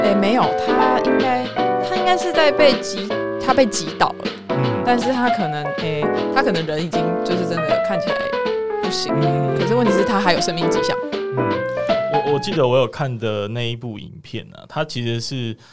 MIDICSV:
0, 0, Header, 1, 5, 480
1, 0, Start_track
1, 0, Tempo, 382409
1, 46, Time_signature, 4, 2, 24, 8
1, 15773, End_track
2, 0, Start_track
2, 0, Title_t, "Grand piano"
2, 0, Program_c, 0, 0
2, 0, Note_on_c, 0, 57, 70
2, 0, Note_on_c, 0, 60, 60
2, 0, Note_on_c, 0, 64, 57
2, 0, Note_on_c, 0, 66, 77
2, 0, Note_on_c, 0, 69, 64
2, 0, Note_on_c, 0, 72, 62
2, 0, Note_on_c, 0, 76, 90
2, 327, Note_off_c, 0, 76, 0
2, 499, Note_off_c, 0, 60, 0
2, 500, Note_off_c, 0, 57, 0
2, 500, Note_off_c, 0, 64, 0
2, 503, Note_off_c, 0, 66, 0
2, 531, Note_on_c, 0, 78, 86
2, 536, Note_off_c, 0, 69, 0
2, 538, Note_off_c, 0, 72, 0
2, 555, Note_on_c, 0, 69, 59
2, 557, Note_on_c, 0, 72, 55
2, 850, Note_on_c, 0, 57, 67
2, 858, Note_on_c, 0, 62, 60
2, 859, Note_on_c, 0, 63, 62
2, 865, Note_on_c, 0, 67, 75
2, 989, Note_off_c, 0, 69, 0
2, 990, Note_off_c, 0, 72, 0
2, 994, Note_on_c, 0, 81, 95
2, 1015, Note_on_c, 0, 72, 68
2, 1015, Note_on_c, 0, 75, 71
2, 1024, Note_off_c, 0, 78, 0
2, 1293, Note_off_c, 0, 57, 0
2, 1297, Note_off_c, 0, 62, 0
2, 1298, Note_off_c, 0, 63, 0
2, 1301, Note_off_c, 0, 67, 0
2, 1338, Note_on_c, 0, 63, 72
2, 1339, Note_on_c, 0, 57, 84
2, 1339, Note_on_c, 0, 62, 66
2, 1341, Note_on_c, 0, 67, 86
2, 1481, Note_off_c, 0, 57, 0
2, 1481, Note_off_c, 0, 62, 0
2, 1481, Note_off_c, 0, 63, 0
2, 1482, Note_off_c, 0, 67, 0
2, 1742, Note_off_c, 0, 81, 0
2, 1921, Note_off_c, 0, 72, 0
2, 1921, Note_off_c, 0, 75, 0
2, 1962, Note_on_c, 0, 78, 95
2, 1976, Note_on_c, 0, 55, 58
2, 1980, Note_on_c, 0, 59, 53
2, 1984, Note_on_c, 0, 62, 55
2, 1985, Note_on_c, 0, 66, 63
2, 1991, Note_on_c, 0, 74, 67
2, 1995, Note_on_c, 0, 71, 60
2, 2252, Note_off_c, 0, 55, 0
2, 2254, Note_off_c, 0, 59, 0
2, 2256, Note_off_c, 0, 62, 0
2, 2256, Note_off_c, 0, 66, 0
2, 2262, Note_off_c, 0, 74, 0
2, 2281, Note_on_c, 0, 74, 64
2, 2286, Note_off_c, 0, 78, 0
2, 2437, Note_off_c, 0, 74, 0
2, 2472, Note_on_c, 0, 78, 78
2, 2484, Note_off_c, 0, 71, 0
2, 2496, Note_on_c, 0, 74, 57
2, 2503, Note_on_c, 0, 71, 57
2, 2923, Note_off_c, 0, 74, 0
2, 2942, Note_on_c, 0, 74, 81
2, 2954, Note_off_c, 0, 78, 0
2, 2962, Note_on_c, 0, 66, 55
2, 2967, Note_on_c, 0, 67, 59
2, 3229, Note_off_c, 0, 66, 0
2, 3240, Note_on_c, 0, 59, 73
2, 3245, Note_on_c, 0, 55, 77
2, 3245, Note_on_c, 0, 62, 65
2, 3248, Note_on_c, 0, 66, 81
2, 3385, Note_off_c, 0, 71, 0
2, 3392, Note_off_c, 0, 59, 0
2, 3394, Note_off_c, 0, 55, 0
2, 3394, Note_off_c, 0, 62, 0
2, 3396, Note_off_c, 0, 66, 0
2, 3676, Note_off_c, 0, 74, 0
2, 3857, Note_off_c, 0, 67, 0
2, 3894, Note_on_c, 0, 73, 74
2, 3919, Note_on_c, 0, 67, 51
2, 3924, Note_on_c, 0, 64, 54
2, 5281, Note_off_c, 0, 73, 0
2, 5293, Note_off_c, 0, 67, 0
2, 5296, Note_off_c, 0, 64, 0
2, 5639, Note_on_c, 0, 45, 71
2, 5642, Note_on_c, 0, 54, 71
2, 5647, Note_on_c, 0, 59, 66
2, 5648, Note_on_c, 0, 61, 64
2, 5649, Note_on_c, 0, 64, 76
2, 6254, Note_off_c, 0, 45, 0
2, 6256, Note_off_c, 0, 54, 0
2, 6258, Note_off_c, 0, 59, 0
2, 6258, Note_off_c, 0, 61, 0
2, 6259, Note_off_c, 0, 64, 0
2, 6314, Note_on_c, 0, 80, 66
2, 6603, Note_off_c, 0, 80, 0
2, 6621, Note_on_c, 0, 77, 76
2, 6774, Note_off_c, 0, 77, 0
2, 6776, Note_on_c, 0, 78, 75
2, 7074, Note_off_c, 0, 78, 0
2, 7090, Note_on_c, 0, 73, 66
2, 7248, Note_off_c, 0, 73, 0
2, 7290, Note_on_c, 0, 69, 61
2, 7558, Note_on_c, 0, 56, 73
2, 7562, Note_on_c, 0, 59, 61
2, 7563, Note_on_c, 0, 66, 79
2, 7564, Note_on_c, 0, 62, 58
2, 7571, Note_off_c, 0, 69, 0
2, 7725, Note_off_c, 0, 66, 0
2, 7760, Note_on_c, 0, 64, 62
2, 8046, Note_off_c, 0, 64, 0
2, 8052, Note_on_c, 0, 68, 73
2, 8149, Note_off_c, 0, 68, 0
2, 8173, Note_off_c, 0, 56, 0
2, 8176, Note_off_c, 0, 59, 0
2, 8177, Note_off_c, 0, 62, 0
2, 8698, Note_on_c, 0, 57, 69
2, 8700, Note_on_c, 0, 65, 74
2, 8702, Note_on_c, 0, 59, 57
2, 8702, Note_on_c, 0, 62, 54
2, 9422, Note_off_c, 0, 57, 0
2, 9422, Note_off_c, 0, 65, 0
2, 9423, Note_off_c, 0, 59, 0
2, 9423, Note_off_c, 0, 62, 0
2, 9505, Note_on_c, 0, 75, 88
2, 9656, Note_off_c, 0, 75, 0
2, 9677, Note_on_c, 0, 76, 89
2, 9964, Note_off_c, 0, 76, 0
2, 9971, Note_on_c, 0, 74, 76
2, 10128, Note_off_c, 0, 74, 0
2, 10162, Note_on_c, 0, 73, 80
2, 10447, Note_off_c, 0, 73, 0
2, 10453, Note_on_c, 0, 71, 85
2, 10609, Note_off_c, 0, 71, 0
2, 10617, Note_on_c, 0, 69, 73
2, 10914, Note_off_c, 0, 69, 0
2, 10920, Note_on_c, 0, 68, 74
2, 11083, Note_off_c, 0, 68, 0
2, 11097, Note_on_c, 0, 66, 66
2, 11393, Note_off_c, 0, 66, 0
2, 11403, Note_on_c, 0, 53, 59
2, 11405, Note_on_c, 0, 57, 56
2, 11406, Note_on_c, 0, 64, 82
2, 11413, Note_on_c, 0, 60, 59
2, 11566, Note_off_c, 0, 64, 0
2, 11586, Note_on_c, 0, 65, 65
2, 11878, Note_off_c, 0, 65, 0
2, 11901, Note_on_c, 0, 67, 67
2, 12015, Note_off_c, 0, 53, 0
2, 12016, Note_off_c, 0, 57, 0
2, 12020, Note_off_c, 0, 60, 0
2, 12053, Note_off_c, 0, 67, 0
2, 12076, Note_on_c, 0, 70, 69
2, 12363, Note_off_c, 0, 70, 0
2, 12364, Note_on_c, 0, 53, 63
2, 12368, Note_on_c, 0, 57, 58
2, 12369, Note_on_c, 0, 59, 58
2, 12374, Note_on_c, 0, 64, 70
2, 12379, Note_on_c, 0, 72, 95
2, 12512, Note_off_c, 0, 53, 0
2, 12514, Note_off_c, 0, 57, 0
2, 12515, Note_off_c, 0, 59, 0
2, 12517, Note_off_c, 0, 64, 0
2, 12532, Note_off_c, 0, 72, 0
2, 12547, Note_on_c, 0, 71, 78
2, 12838, Note_off_c, 0, 71, 0
2, 12858, Note_on_c, 0, 62, 55
2, 13011, Note_off_c, 0, 62, 0
2, 13020, Note_on_c, 0, 65, 66
2, 13315, Note_off_c, 0, 65, 0
2, 13319, Note_on_c, 0, 55, 69
2, 13324, Note_on_c, 0, 59, 61
2, 13327, Note_on_c, 0, 62, 53
2, 13330, Note_on_c, 0, 64, 72
2, 13347, Note_on_c, 0, 69, 82
2, 13469, Note_off_c, 0, 55, 0
2, 13472, Note_off_c, 0, 59, 0
2, 13473, Note_off_c, 0, 62, 0
2, 13475, Note_off_c, 0, 64, 0
2, 13496, Note_off_c, 0, 69, 0
2, 13510, Note_on_c, 0, 71, 85
2, 13799, Note_off_c, 0, 71, 0
2, 13836, Note_on_c, 0, 62, 51
2, 13972, Note_on_c, 0, 67, 61
2, 13980, Note_off_c, 0, 62, 0
2, 14270, Note_off_c, 0, 67, 0
2, 14274, Note_on_c, 0, 55, 64
2, 14275, Note_on_c, 0, 59, 60
2, 14279, Note_on_c, 0, 62, 61
2, 14282, Note_on_c, 0, 64, 70
2, 14305, Note_on_c, 0, 71, 81
2, 14427, Note_off_c, 0, 55, 0
2, 14427, Note_off_c, 0, 59, 0
2, 14429, Note_off_c, 0, 62, 0
2, 14431, Note_off_c, 0, 64, 0
2, 14455, Note_off_c, 0, 71, 0
2, 14472, Note_on_c, 0, 72, 78
2, 14760, Note_off_c, 0, 72, 0
2, 14772, Note_on_c, 0, 74, 77
2, 14927, Note_off_c, 0, 74, 0
2, 14932, Note_on_c, 0, 76, 81
2, 15230, Note_off_c, 0, 76, 0
2, 15235, Note_on_c, 0, 80, 99
2, 15681, Note_off_c, 0, 80, 0
2, 15773, End_track
3, 0, Start_track
3, 0, Title_t, "Upright bass"
3, 0, Program_c, 1, 32
3, 525, Note_on_c, 1, 31, 85
3, 992, Note_off_c, 1, 31, 0
3, 1012, Note_on_c, 1, 29, 74
3, 1476, Note_off_c, 1, 29, 0
3, 1490, Note_on_c, 1, 33, 83
3, 1954, Note_off_c, 1, 33, 0
3, 1973, Note_on_c, 1, 35, 76
3, 2436, Note_off_c, 1, 35, 0
3, 2452, Note_on_c, 1, 37, 92
3, 2740, Note_off_c, 1, 37, 0
3, 2936, Note_on_c, 1, 38, 72
3, 3084, Note_off_c, 1, 38, 0
3, 3084, Note_on_c, 1, 35, 53
3, 3230, Note_off_c, 1, 35, 0
3, 3238, Note_on_c, 1, 31, 65
3, 3391, Note_off_c, 1, 31, 0
3, 3408, Note_on_c, 1, 40, 92
3, 3697, Note_off_c, 1, 40, 0
3, 3892, Note_on_c, 1, 45, 81
3, 4356, Note_off_c, 1, 45, 0
3, 4372, Note_on_c, 1, 43, 80
3, 4835, Note_off_c, 1, 43, 0
3, 4855, Note_on_c, 1, 42, 77
3, 5317, Note_off_c, 1, 42, 0
3, 5330, Note_on_c, 1, 43, 88
3, 5795, Note_off_c, 1, 43, 0
3, 5809, Note_on_c, 1, 45, 68
3, 6274, Note_off_c, 1, 45, 0
3, 6294, Note_on_c, 1, 33, 78
3, 6757, Note_off_c, 1, 33, 0
3, 6769, Note_on_c, 1, 37, 76
3, 7234, Note_off_c, 1, 37, 0
3, 7249, Note_on_c, 1, 33, 81
3, 7714, Note_off_c, 1, 33, 0
3, 7734, Note_on_c, 1, 32, 78
3, 8196, Note_off_c, 1, 32, 0
3, 8213, Note_on_c, 1, 30, 78
3, 8676, Note_off_c, 1, 30, 0
3, 8694, Note_on_c, 1, 31, 72
3, 9156, Note_off_c, 1, 31, 0
3, 9170, Note_on_c, 1, 35, 88
3, 9634, Note_off_c, 1, 35, 0
3, 9648, Note_on_c, 1, 42, 75
3, 10113, Note_off_c, 1, 42, 0
3, 10128, Note_on_c, 1, 40, 75
3, 10593, Note_off_c, 1, 40, 0
3, 10604, Note_on_c, 1, 37, 75
3, 11071, Note_off_c, 1, 37, 0
3, 11087, Note_on_c, 1, 40, 88
3, 11552, Note_off_c, 1, 40, 0
3, 11559, Note_on_c, 1, 38, 80
3, 12028, Note_off_c, 1, 38, 0
3, 12047, Note_on_c, 1, 41, 76
3, 12512, Note_off_c, 1, 41, 0
3, 12524, Note_on_c, 1, 43, 73
3, 12990, Note_off_c, 1, 43, 0
3, 13005, Note_on_c, 1, 40, 92
3, 13470, Note_off_c, 1, 40, 0
3, 13483, Note_on_c, 1, 36, 85
3, 13773, Note_off_c, 1, 36, 0
3, 13960, Note_on_c, 1, 38, 86
3, 14428, Note_off_c, 1, 38, 0
3, 14439, Note_on_c, 1, 35, 77
3, 14907, Note_off_c, 1, 35, 0
3, 14919, Note_on_c, 1, 36, 93
3, 15387, Note_off_c, 1, 36, 0
3, 15396, Note_on_c, 1, 35, 81
3, 15773, Note_off_c, 1, 35, 0
3, 15773, End_track
4, 0, Start_track
4, 0, Title_t, "Muted upright bass strokes"
4, 356, Note_on_c, 9, 29, 36
4, 481, Note_off_c, 9, 29, 0
4, 2766, Note_on_c, 9, 29, 41
4, 2891, Note_off_c, 9, 29, 0
4, 3706, Note_on_c, 9, 29, 37
4, 3832, Note_off_c, 9, 29, 0
4, 13784, Note_on_c, 9, 29, 39
4, 13909, Note_off_c, 9, 29, 0
4, 15773, End_track
5, 0, Start_track
5, 0, Title_t, "Drums"
5, 50, Note_on_c, 9, 36, 23
5, 52, Note_on_c, 9, 25, 48
5, 52, Note_on_c, 9, 38, 47
5, 176, Note_off_c, 9, 36, 0
5, 177, Note_off_c, 9, 38, 0
5, 529, Note_on_c, 9, 36, 23
5, 529, Note_on_c, 9, 38, 59
5, 529, Note_on_c, 9, 44, 58
5, 654, Note_off_c, 9, 36, 0
5, 654, Note_off_c, 9, 38, 0
5, 654, Note_off_c, 9, 44, 0
5, 841, Note_on_c, 9, 38, 54
5, 967, Note_off_c, 9, 38, 0
5, 1011, Note_on_c, 9, 36, 25
5, 1013, Note_off_c, 9, 25, 0
5, 1013, Note_on_c, 9, 25, 44
5, 1013, Note_on_c, 9, 38, 40
5, 1137, Note_off_c, 9, 36, 0
5, 1138, Note_off_c, 9, 38, 0
5, 1493, Note_on_c, 9, 36, 23
5, 1499, Note_on_c, 9, 38, 63
5, 1499, Note_on_c, 9, 44, 53
5, 1618, Note_off_c, 9, 36, 0
5, 1624, Note_off_c, 9, 38, 0
5, 1624, Note_off_c, 9, 44, 0
5, 1808, Note_on_c, 9, 38, 42
5, 1934, Note_off_c, 9, 38, 0
5, 1973, Note_on_c, 9, 36, 22
5, 1979, Note_off_c, 9, 25, 0
5, 1979, Note_on_c, 9, 25, 45
5, 1979, Note_on_c, 9, 38, 42
5, 2099, Note_off_c, 9, 36, 0
5, 2105, Note_off_c, 9, 38, 0
5, 2452, Note_on_c, 9, 36, 26
5, 2456, Note_on_c, 9, 38, 66
5, 2456, Note_on_c, 9, 44, 51
5, 2577, Note_off_c, 9, 36, 0
5, 2581, Note_off_c, 9, 38, 0
5, 2581, Note_off_c, 9, 44, 0
5, 2767, Note_on_c, 9, 38, 40
5, 2893, Note_off_c, 9, 38, 0
5, 2932, Note_off_c, 9, 25, 0
5, 2932, Note_on_c, 9, 25, 48
5, 2932, Note_on_c, 9, 36, 19
5, 2932, Note_on_c, 9, 38, 43
5, 3058, Note_off_c, 9, 36, 0
5, 3058, Note_off_c, 9, 38, 0
5, 3411, Note_on_c, 9, 36, 20
5, 3412, Note_on_c, 9, 38, 65
5, 3412, Note_on_c, 9, 44, 54
5, 3537, Note_off_c, 9, 36, 0
5, 3538, Note_off_c, 9, 38, 0
5, 3538, Note_off_c, 9, 44, 0
5, 3719, Note_on_c, 9, 38, 44
5, 3844, Note_off_c, 9, 38, 0
5, 3891, Note_on_c, 9, 36, 24
5, 3893, Note_off_c, 9, 25, 0
5, 3893, Note_on_c, 9, 25, 52
5, 3893, Note_on_c, 9, 38, 46
5, 4017, Note_off_c, 9, 36, 0
5, 4018, Note_off_c, 9, 38, 0
5, 4372, Note_on_c, 9, 36, 26
5, 4372, Note_on_c, 9, 38, 60
5, 4372, Note_on_c, 9, 44, 52
5, 4498, Note_off_c, 9, 36, 0
5, 4498, Note_off_c, 9, 38, 0
5, 4498, Note_off_c, 9, 44, 0
5, 4685, Note_on_c, 9, 38, 40
5, 4811, Note_off_c, 9, 38, 0
5, 4853, Note_on_c, 9, 36, 20
5, 4857, Note_off_c, 9, 25, 0
5, 4857, Note_on_c, 9, 25, 50
5, 4857, Note_on_c, 9, 38, 43
5, 4979, Note_off_c, 9, 36, 0
5, 4982, Note_off_c, 9, 38, 0
5, 5332, Note_on_c, 9, 36, 22
5, 5332, Note_on_c, 9, 38, 62
5, 5332, Note_on_c, 9, 44, 69
5, 5457, Note_off_c, 9, 36, 0
5, 5458, Note_off_c, 9, 38, 0
5, 5458, Note_off_c, 9, 44, 0
5, 5644, Note_on_c, 9, 36, 61
5, 5647, Note_on_c, 9, 38, 42
5, 5769, Note_off_c, 9, 36, 0
5, 5772, Note_off_c, 9, 38, 0
5, 5812, Note_on_c, 9, 36, 17
5, 5813, Note_off_c, 9, 25, 0
5, 5813, Note_on_c, 9, 25, 48
5, 5813, Note_on_c, 9, 38, 38
5, 5938, Note_off_c, 9, 36, 0
5, 5938, Note_off_c, 9, 38, 0
5, 6289, Note_on_c, 9, 38, 59
5, 6289, Note_on_c, 9, 44, 62
5, 6291, Note_on_c, 9, 36, 19
5, 6414, Note_off_c, 9, 38, 0
5, 6414, Note_off_c, 9, 44, 0
5, 6417, Note_off_c, 9, 36, 0
5, 6452, Note_on_c, 9, 38, 27
5, 6577, Note_off_c, 9, 38, 0
5, 6605, Note_on_c, 9, 38, 39
5, 6615, Note_off_c, 9, 38, 0
5, 6615, Note_on_c, 9, 38, 41
5, 6740, Note_off_c, 9, 38, 0
5, 6767, Note_off_c, 9, 25, 0
5, 6767, Note_on_c, 9, 25, 45
5, 6767, Note_on_c, 9, 38, 41
5, 6771, Note_on_c, 9, 36, 18
5, 6893, Note_off_c, 9, 38, 0
5, 6896, Note_off_c, 9, 36, 0
5, 7252, Note_on_c, 9, 36, 23
5, 7253, Note_on_c, 9, 38, 55
5, 7253, Note_on_c, 9, 44, 55
5, 7377, Note_off_c, 9, 36, 0
5, 7378, Note_off_c, 9, 38, 0
5, 7378, Note_off_c, 9, 44, 0
5, 7733, Note_on_c, 9, 36, 26
5, 7738, Note_off_c, 9, 25, 0
5, 7738, Note_on_c, 9, 25, 41
5, 7738, Note_on_c, 9, 38, 39
5, 7859, Note_off_c, 9, 36, 0
5, 7863, Note_off_c, 9, 38, 0
5, 8212, Note_on_c, 9, 36, 26
5, 8214, Note_on_c, 9, 38, 61
5, 8214, Note_on_c, 9, 44, 60
5, 8338, Note_off_c, 9, 36, 0
5, 8339, Note_off_c, 9, 38, 0
5, 8339, Note_off_c, 9, 44, 0
5, 8522, Note_on_c, 9, 36, 54
5, 8525, Note_on_c, 9, 38, 41
5, 8647, Note_off_c, 9, 36, 0
5, 8650, Note_off_c, 9, 38, 0
5, 8690, Note_on_c, 9, 36, 19
5, 8693, Note_off_c, 9, 25, 0
5, 8693, Note_on_c, 9, 25, 40
5, 8693, Note_on_c, 9, 38, 39
5, 8816, Note_off_c, 9, 36, 0
5, 8819, Note_off_c, 9, 38, 0
5, 9169, Note_on_c, 9, 38, 62
5, 9169, Note_on_c, 9, 44, 51
5, 9170, Note_on_c, 9, 36, 18
5, 9295, Note_off_c, 9, 36, 0
5, 9295, Note_off_c, 9, 38, 0
5, 9295, Note_off_c, 9, 44, 0
5, 9648, Note_off_c, 9, 25, 0
5, 9648, Note_on_c, 9, 25, 43
5, 9648, Note_on_c, 9, 36, 18
5, 9648, Note_on_c, 9, 38, 43
5, 9774, Note_off_c, 9, 36, 0
5, 9774, Note_off_c, 9, 38, 0
5, 10127, Note_on_c, 9, 36, 25
5, 10128, Note_on_c, 9, 38, 55
5, 10128, Note_on_c, 9, 44, 47
5, 10252, Note_off_c, 9, 36, 0
5, 10254, Note_off_c, 9, 38, 0
5, 10254, Note_off_c, 9, 44, 0
5, 10285, Note_on_c, 9, 38, 28
5, 10410, Note_off_c, 9, 38, 0
5, 10447, Note_on_c, 9, 38, 45
5, 10572, Note_off_c, 9, 38, 0
5, 10605, Note_on_c, 9, 36, 18
5, 10607, Note_off_c, 9, 25, 0
5, 10607, Note_on_c, 9, 25, 45
5, 10607, Note_on_c, 9, 38, 41
5, 10731, Note_off_c, 9, 36, 0
5, 10732, Note_off_c, 9, 38, 0
5, 11084, Note_on_c, 9, 36, 26
5, 11084, Note_on_c, 9, 38, 62
5, 11084, Note_on_c, 9, 44, 58
5, 11209, Note_off_c, 9, 36, 0
5, 11210, Note_off_c, 9, 38, 0
5, 11210, Note_off_c, 9, 44, 0
5, 11562, Note_off_c, 9, 25, 0
5, 11562, Note_on_c, 9, 25, 44
5, 11562, Note_on_c, 9, 36, 17
5, 11562, Note_on_c, 9, 38, 40
5, 11687, Note_off_c, 9, 36, 0
5, 11688, Note_off_c, 9, 38, 0
5, 12043, Note_on_c, 9, 36, 27
5, 12044, Note_on_c, 9, 38, 59
5, 12044, Note_on_c, 9, 44, 54
5, 12168, Note_off_c, 9, 36, 0
5, 12170, Note_off_c, 9, 38, 0
5, 12170, Note_off_c, 9, 44, 0
5, 12359, Note_on_c, 9, 38, 39
5, 12485, Note_off_c, 9, 38, 0
5, 12524, Note_on_c, 9, 36, 23
5, 12525, Note_off_c, 9, 25, 0
5, 12525, Note_on_c, 9, 25, 51
5, 12525, Note_on_c, 9, 38, 41
5, 12649, Note_off_c, 9, 36, 0
5, 12651, Note_off_c, 9, 38, 0
5, 13005, Note_on_c, 9, 36, 20
5, 13008, Note_on_c, 9, 38, 64
5, 13008, Note_on_c, 9, 44, 62
5, 13130, Note_off_c, 9, 36, 0
5, 13134, Note_off_c, 9, 38, 0
5, 13134, Note_off_c, 9, 44, 0
5, 13317, Note_on_c, 9, 38, 43
5, 13443, Note_off_c, 9, 38, 0
5, 13483, Note_on_c, 9, 36, 23
5, 13487, Note_off_c, 9, 25, 0
5, 13487, Note_on_c, 9, 25, 48
5, 13487, Note_on_c, 9, 38, 46
5, 13608, Note_off_c, 9, 36, 0
5, 13613, Note_off_c, 9, 38, 0
5, 13961, Note_on_c, 9, 38, 60
5, 13961, Note_on_c, 9, 44, 52
5, 13962, Note_on_c, 9, 36, 21
5, 14086, Note_off_c, 9, 38, 0
5, 14086, Note_off_c, 9, 44, 0
5, 14087, Note_off_c, 9, 36, 0
5, 14440, Note_on_c, 9, 36, 18
5, 14442, Note_off_c, 9, 25, 0
5, 14442, Note_on_c, 9, 25, 48
5, 14442, Note_on_c, 9, 38, 43
5, 14566, Note_off_c, 9, 36, 0
5, 14568, Note_off_c, 9, 38, 0
5, 14920, Note_on_c, 9, 36, 22
5, 14922, Note_on_c, 9, 38, 71
5, 14922, Note_on_c, 9, 44, 62
5, 15045, Note_off_c, 9, 36, 0
5, 15048, Note_off_c, 9, 38, 0
5, 15048, Note_off_c, 9, 44, 0
5, 15228, Note_on_c, 9, 38, 43
5, 15353, Note_off_c, 9, 38, 0
5, 15393, Note_off_c, 9, 25, 0
5, 15393, Note_on_c, 9, 25, 46
5, 15393, Note_on_c, 9, 38, 42
5, 15396, Note_on_c, 9, 36, 24
5, 15518, Note_off_c, 9, 38, 0
5, 15522, Note_off_c, 9, 36, 0
5, 15709, Note_on_c, 9, 38, 57
5, 15773, Note_off_c, 9, 25, 0
5, 15773, Note_off_c, 9, 38, 0
5, 15773, End_track
0, 0, End_of_file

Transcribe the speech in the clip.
哎，欸，没有，他应该他应该是在被击，他被击倒了。嗯，但是他可能哎，欸，他可能人已经就是真的看起来。不行，嗯，可是问题是，他还有生命迹象。嗯，我我记得我有看的那一部影片呢，他其实是